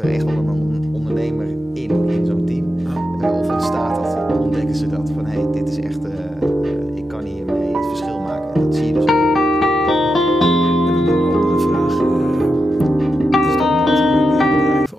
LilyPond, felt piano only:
<<
  \new Staff \with { instrumentName = "Felt piano" } { \time 4/4 \key ees \major \tempo 4 = 113 << { r1 | r4. bes''8 aes''8 <g'' ees'''>16 <ees'' c'''>16 <d'' f'' bes''>16 <c'' aes''>16 <bes' ees'' g''>16 <aes' f''>16~ | <aes' f''>16 r2. r8. | r2 r8 b''8 g''8 ees''8 |
r1 | r1 | r1 | } \\ { <ees' f' g' bes'>4. r8 <ees' f' g' bes'>4. <ees' f' aes' c''>8~ | <ees' f' aes' c''>4 r4 <ees' f' aes' ees''>4. r8 | <d' ees' g' c''>4. r8 <d' ees' g' c''>4. r8 | <d' f' g' b'>4. r8 <d' f' g' d''>4. r8 |
<ees' f' g' bes'>8 r16 <ees' f' g' c''>16 r16 <ees' f' g' bes'>8 r16 <ees' f' g' bes'>16 r16 <ees' f' g' c''>8 r16 <ees' f' g' c''>16 <c' ees' f' aes'>8~ | <c' ees' f' aes'>8 r16 <c' ees' f' bes'>16 r16 <c' ees' f' aes'>8 r16 <c' ees' f' aes'>16 r16 <c' ees' f' g'>8 r16 <c' ees' f' aes'>8 r16 | <c' d' ees' g'>8 r16 <c' d' ees' g'>16 r16 <c' d' ees' bes'>8 r16 <c' d' ees' bes'>16 r16 <c' d' ees' g'>8 r16 <c' d' ees' bes'>8 r16 | } >> }
  \new Staff \with { instrumentName = "Felt piano" } { \clef bass \time 4/4 \key ees \major <ees, ees>2.~ <ees, ees>8 <f,, f,>8~ | <f,, f,>2.~ <f,, f,>8 r8 | <ees, ees>1 | <d, d>1 |
<ees, ees>2.~ <ees, ees>8 <f,, f,>8~ | <f,, f,>2.~ <f,, f,>8 r8 | <ees, ees>1 | }
>>